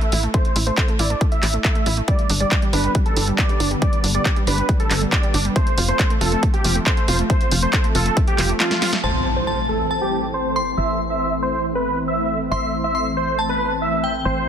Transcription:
Already playing: E5
0.01 A3, closed hi-hat
0.12 A1 E4, open hi-hat
0.23 A3, closed hi-hat
0.34 A3 C5, kick, closed hi-hat
0.45 closed hi-hat
0.56 A1 E4, open hi-hat
0.67 A3 C5, closed hi-hat
0.78 A4, kick, clap, closed hi-hat
0.88 A3, closed hi-hat
0.99 A1 E4 D5, open hi-hat
1.10 A3, closed hi-hat
1.21 A3, kick, closed hi-hat
1.32 E5, closed hi-hat
1.43 A1 E4, clap, open hi-hat
1.54 A3
1.64 A4 E5, kick, clap, closed hi-hat
1.75 A3, closed hi-hat
1.86 A1 E4, open hi-hat
1.97 A3, closed hi-hat
2.08 D3 G3 B3 D5, kick, closed hi-hat
2.19 closed hi-hat
2.30 G1 D4, open hi-hat
2.40 G3 D5, closed hi-hat
2.51 G4, kick, clap, closed hi-hat
2.62 G3, closed hi-hat
2.73 G1 D4 B4, open hi-hat
2.84 G3, closed hi-hat
2.95 G3, kick, closed hi-hat
3.06 A4, closed hi-hat
3.17 G1 D4, open hi-hat
3.27 G3, closed hi-hat
3.38 G4 D5, kick, clap, closed hi-hat
3.49 G3, closed hi-hat
3.60 G1 D4, open hi-hat
3.71 G3, closed hi-hat
3.82 G3 D5, kick, closed hi-hat
3.93 closed hi-hat
4.04 G1 D4, open hi-hat
4.14 G3 D5, closed hi-hat
4.25 G4, kick, clap, closed hi-hat
4.36 G3, closed hi-hat
4.47 G1 D4 B4, open hi-hat
4.58 G3, closed hi-hat
4.69 G3, kick, closed hi-hat
4.80 A4, closed hi-hat
4.91 G1 D4, clap, open hi-hat
5.02 G3, closed hi-hat
5.12 G4 D5, kick, clap, closed hi-hat
5.23 G3, closed hi-hat
5.34 G1 D4, open hi-hat
5.45 G3, closed hi-hat
5.56 F3 A3 C4 C5, kick, closed hi-hat
5.67 closed hi-hat
5.78 F1 F4, open hi-hat
5.88 A3 C5, closed hi-hat
5.99 A4, kick, clap, closed hi-hat
6.10 A3, closed hi-hat
6.21 F1 F4 A4, open hi-hat
6.32 A3, closed hi-hat
6.43 A3, kick, closed hi-hat
6.54 G4, closed hi-hat
6.64 F1 F4, open hi-hat
6.75 A3, closed hi-hat
6.86 A4 C5, kick, clap, closed hi-hat
6.97 A3, closed hi-hat
7.08 F1 F4, open hi-hat
7.19 A3, closed hi-hat
7.30 A3 C5, kick, closed hi-hat
7.41 closed hi-hat
7.51 F1 F4, open hi-hat
7.62 A3 C5, closed hi-hat
7.73 A4, kick, clap, closed hi-hat
7.84 A3, closed hi-hat
7.95 F1 F4 A4, open hi-hat
8.06 A3, closed hi-hat
8.17 A3, kick, closed hi-hat
8.28 G4, closed hi-hat
8.38 F1 F4, clap, open hi-hat
8.49 A3, closed hi-hat
8.60 F4 A4, snare, clap, closed hi-hat
8.71 A3, snare, closed hi-hat
8.82 F4, snare, open hi-hat
8.93 A3, snare
9.04 A1 E3 A3 C4 C5 A5, impact
9.36 C5
9.47 A5
9.69 A4
9.91 A5
10.01 G4
10.34 C5
10.56 C6
10.77 A1 E5
11.10 E5
11.43 C5
11.75 B4
12.08 E5
12.51 A1 E5 C6
12.84 E5
12.95 C6
13.17 C5
13.39 A5
13.49 B4
13.82 E5
14.04 G5
14.25 A1 C5

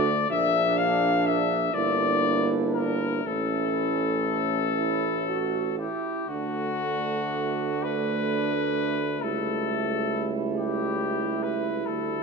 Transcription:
Already playing: D2 A3 D4 F#4 D5
0.30 A#1 A#3 D4 E5
0.78 F5
1.26 E5
1.73 G1 A#3 D4 E4 D5
2.74 A#4
3.24 A1 A3 C#4 E4 A4
4.77 E4
5.27 F#4
5.78 E4 G4
6.28 D2 A3 D4 F#4
7.83 B4
9.21 C#2 G3 E4 A4
10.56 G4
11.43 B4
11.86 D2 A3 A4

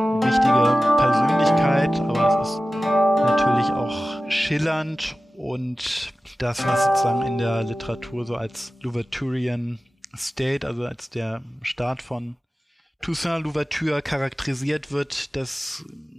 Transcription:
Already playing: A3
0.22 C4
0.45 D4
0.65 E4
0.82 D4
0.98 C4
1.13 A3
1.28 G3
1.46 E3
2.15 A3
2.72 A3
2.82 G3
3.17 D4
3.27 C4
6.58 C3
6.63 G3
6.68 C4

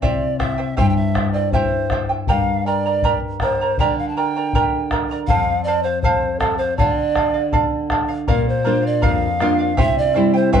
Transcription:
Already playing: C3
0.02 E4 G4 C5 D5 E5 G5, bombo low
0.39 E4 C5 E5 G5, bombo rim, bombo low
0.58 E4 C5 G5
0.77 G2 E4 G4 C5 E5 G5, bombo low
0.89 G5
0.96 E5
1.14 E4 C5 E5 G5, bombo rim, bombo low
1.33 E4 C5 D5 G5
1.52 E4 G4 C5 E5 G5, bombo low
1.90 E4 C5 E5 G5, bombo rim, bombo low
2.09 E4 C5 G5
2.27 G2 G4 A#4 D5 F5 G5 A#5, bombo low
2.66 A#4 D5 G5 A#5
2.86 A#4 D5 A#5
3.02 G4 A#4 D5 G5 A#5, bombo low
3.40 A#4 C5 D5 G5 A#5, bombo rim, bombo low
3.61 A#4 D5 A#5
3.78 D3 G4 A#4 D5 G5 A#5, bombo low
3.98 F5
4.09 A5
4.17 A#4 D5 G5 A#5
4.36 A#4 D5 A#5
4.53 G4 A#4 D5 G5 A#5, bombo low
4.91 A#4 D5 G5 A#5, bombo rim, bombo low
5.11 A#4 D5 A#5
5.27 F2 A4 C5 F5, bombo low
5.64 A4 C5 D5
5.68 F5
5.83 C5 F5
6.02 A4 C5 F5, bombo low
6.40 A4 C5 F5, bombo rim, bombo low
6.58 C5 F5
6.77 D3 A4 D5 F5, bombo low
7.15 A4 D5 F5, bombo rim, bombo low
7.34 D5 F5
7.53 A4 D5 F5, bombo low
7.90 A4 D5 F5, bombo rim, bombo low
8.09 D5 F5
8.28 A#2 A#4 D5 F5, bombo low
8.49 C5
8.65 A#3 D4 F4 A#4 D5 F5
8.83 D5 F5
9.02 F2 A#4 D5 F5, bombo low
9.40 A#3 D4 F4 A#4 D5 F5, bombo rim
9.59 D5 F5
9.77 C3 E4 G4 C5 E5 G5, bombo low
9.98 D5
10.14 G3 C4 E4 C5 E5 G5
10.34 E4 C5 G5
10.53 G2 E4 G4 C5 E5 G5, bombo low

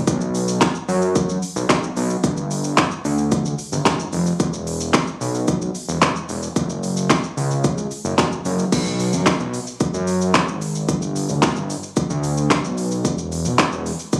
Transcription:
0.07 B1, kick, closed hi-hat, shaker
0.21 shaker
0.35 open hi-hat, shaker
0.48 shaker
0.61 kick, snare, clap, closed hi-hat, shaker
0.75 shaker
0.89 F#2, open hi-hat, shaker
1.02 shaker
1.15 kick, closed hi-hat, shaker
1.29 shaker
1.42 open hi-hat, shaker
1.56 B1, shaker
1.70 B1, kick, snare, clap, closed hi-hat, shaker
1.83 shaker
1.97 B1, open hi-hat, shaker
2.10 shaker
2.24 G1, kick, closed hi-hat, shaker
2.37 shaker
2.51 open hi-hat, shaker
2.64 shaker
2.78 kick, snare, clap, closed hi-hat, shaker
2.91 shaker
3.05 D2, open hi-hat, shaker
3.18 shaker
3.32 kick, closed hi-hat, shaker
3.45 shaker
3.59 open hi-hat, shaker
3.72 G1, shaker
3.86 G1, kick, snare, clap, closed hi-hat, shaker
4.00 shaker
4.13 F1, open hi-hat, shaker
4.26 shaker
4.40 E1, kick, closed hi-hat, shaker
4.53 shaker
4.67 open hi-hat, shaker
4.80 shaker
4.94 kick, snare, clap, closed hi-hat, shaker
5.07 shaker
5.21 B1, open hi-hat, shaker
5.34 shaker
5.48 kick, closed hi-hat, shaker
5.62 shaker
5.75 open hi-hat, shaker
5.89 E1, shaker
6.02 E1, kick, snare, clap, closed hi-hat, shaker
6.16 shaker
6.29 E1, open hi-hat, shaker
6.43 shaker
6.56 F#1, kick, closed hi-hat, shaker
6.70 shaker
6.83 open hi-hat, shaker
6.97 shaker
7.10 kick, snare, clap, closed hi-hat, shaker
7.24 shaker
7.37 C#2, open hi-hat, shaker
7.51 shaker
7.64 kick, closed hi-hat, shaker
7.78 shaker
7.91 open hi-hat, shaker
8.05 F#1, shaker
8.18 F#1, kick, snare, clap, closed hi-hat, shaker
8.32 shaker
8.45 F#1, open hi-hat, shaker
8.59 shaker
8.72 B1, kick, closed hi-hat, crash, shaker
8.86 shaker
9.00 open hi-hat, shaker
9.13 F#2, shaker
9.26 kick, snare, clap, closed hi-hat, shaker
9.40 B1, shaker
9.54 open hi-hat, shaker
9.67 shaker
9.80 kick, closed hi-hat, shaker
9.94 F#2, shaker
10.07 open hi-hat, shaker
10.21 shaker
10.34 kick, snare, clap, closed hi-hat, shaker
10.48 G#1, shaker
10.61 open hi-hat, shaker
10.75 shaker
10.89 G1, kick, closed hi-hat, shaker
11.02 shaker
11.16 open hi-hat, shaker
11.29 D2, shaker
11.43 kick, snare, clap, closed hi-hat, shaker
11.56 G1, shaker
11.70 open hi-hat, shaker
11.83 shaker
11.96 kick, closed hi-hat, shaker
12.10 D2, shaker
12.23 open hi-hat, shaker
12.37 shaker
12.51 kick, snare, clap, closed hi-hat, shaker
12.64 B1, shaker
12.78 open hi-hat, shaker
12.91 shaker
13.05 E1, kick, closed hi-hat, shaker
13.18 shaker
13.32 open hi-hat, shaker
13.45 B1, shaker
13.59 kick, snare, clap, closed hi-hat, shaker
13.72 E1, shaker
13.86 open hi-hat, shaker
13.99 shaker
14.13 kick, closed hi-hat, shaker

